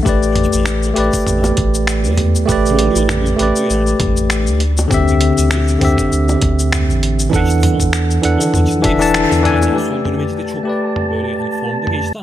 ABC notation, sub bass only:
X:1
M:4/4
L:1/16
Q:"Swing 16ths" 1/4=99
K:Am
V:1 name="Sub bass" clef=bass
A,,,3 A,,,3 A,,, z A,,,2 A,,,3 E,,3 | A,,,3 A,,,3 A,,, z A,,,2 A,,,3 D,,3 | D,,3 D,,3 D,, z D,,2 D,,3 A,,,3 | E,,3 E,,3 E,, z E,, z E,,,3 E,,3 |
z16 |]